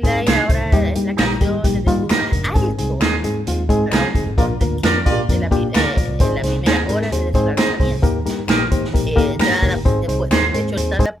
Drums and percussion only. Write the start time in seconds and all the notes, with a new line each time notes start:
0.04 kick, closed hi-hat
0.27 finger snap, snare, closed hi-hat
0.49 kick, closed hi-hat
0.72 kick, closed hi-hat
0.95 closed hi-hat
1.18 finger snap, snare, closed hi-hat
1.41 kick, closed hi-hat
1.64 kick, closed hi-hat
1.87 kick, closed hi-hat
2.09 finger snap, snare, closed hi-hat
2.32 kick, closed hi-hat
2.55 kick, closed hi-hat
2.78 closed hi-hat
3.01 finger snap, snare, closed hi-hat
3.24 closed hi-hat
3.47 closed hi-hat
3.69 kick, closed hi-hat
3.92 finger snap, snare, closed hi-hat
4.15 kick, closed hi-hat
4.38 kick, closed hi-hat
4.61 kick, closed hi-hat
4.83 finger snap, snare, closed hi-hat
5.06 kick, closed hi-hat
5.29 kick, closed hi-hat
5.51 kick, closed hi-hat
5.74 finger snap, snare, closed hi-hat
5.97 kick, closed hi-hat
6.20 kick, closed hi-hat
6.43 snare, closed hi-hat
6.66 finger snap, snare, closed hi-hat
6.89 closed hi-hat
7.02 snare
7.12 closed hi-hat
7.34 kick, closed hi-hat
7.57 finger snap, snare, closed hi-hat
7.80 kick, open hi-hat
8.03 kick, closed hi-hat
8.26 snare, closed hi-hat
8.48 finger snap, snare, closed hi-hat
8.71 kick, closed hi-hat
8.84 snare
8.95 kick, closed hi-hat
9.17 kick, closed hi-hat
9.39 finger snap, snare, closed hi-hat
9.62 kick, open hi-hat
9.85 kick, closed hi-hat
10.09 closed hi-hat
10.31 finger snap, snare, closed hi-hat
10.54 closed hi-hat
10.77 closed hi-hat
10.99 kick, closed hi-hat